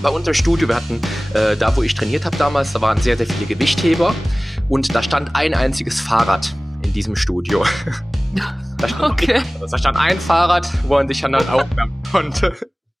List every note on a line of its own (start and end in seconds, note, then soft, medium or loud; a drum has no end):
0.06 0.38 G1 loud
0.06 open hi-hat medium
0.39 0.70 G1 medium
0.39 kick loud
0.39 open hi-hat medium
0.56 snare soft
0.71 1.02 D2 loud
0.71 open hi-hat medium
1.03 1.34 G1 medium
1.03 snare loud
1.03 open hi-hat medium
1.35 1.66 G1 medium
1.35 open hi-hat medium
1.68 1.99 G1 medium
1.68 kick loud
1.68 open hi-hat medium
2.00 2.31 G1 loud
2.00 open hi-hat medium
2.32 2.63 G1 medium
2.32 snare loud
2.32 open hi-hat medium
2.64 2.95 G1 medium
2.64 open hi-hat medium
2.97 3.28 G1 medium
2.97 kick loud
2.97 snare medium
2.97 open hi-hat medium
3.29 3.60 G1 medium
3.29 snare medium
3.29 open hi-hat medium
3.61 3.92 G1 medium
3.61 snare medium
3.61 open hi-hat medium
3.78 snare medium
3.93 4.24 G1 medium
3.93 snare loud
3.93 open hi-hat medium
4.09 snare medium
4.25 4.87 G1 medium
4.25 kick loud
4.25 open hi-hat soft
4.58 kick medium
4.89 5.52 D#2 medium
4.89 snare loud
4.89 open hi-hat soft
5.06 snare soft
5.55 5.86 D2 medium
5.55 kick loud
5.55 open hi-hat medium
5.87 6.18 D2 medium
6.19 6.51 D2 medium
6.19 snare loud
6.19 open hi-hat medium
6.51 6.82 D2 medium
6.84 7.46 F1 medium
6.84 kick medium
6.84 open hi-hat medium
7.17 kick medium
7.48 7.80 C2 medium
7.48 snare loud
7.48 open hi-hat medium
7.66 snare soft
7.81 8.12 A1 medium
8.14 8.76 C2 medium
8.14 kick loud
8.14 open hi-hat medium
8.78 9.11 D2 medium
8.78 snare loud
8.78 open hi-hat medium
9.11 9.42 D#2 medium
9.11 kick loud
9.44 10.06 D#2 medium
9.44 open hi-hat soft
9.77 kick medium
9.94 snare soft
10.09 10.71 D#2 medium
10.09 snare loud
10.09 open hi-hat soft
10.27 snare soft
10.74 11.05 D#2 medium
10.74 kick loud
10.74 open hi-hat medium
11.07 11.37 D#2 medium
11.39 11.70 A#1 medium
11.39 snare loud
11.39 open hi-hat medium
11.72 12.03 C2 medium
11.72 kick medium
12.03 12.53 C2 medium
12.03 open hi-hat medium
12.37 kick medium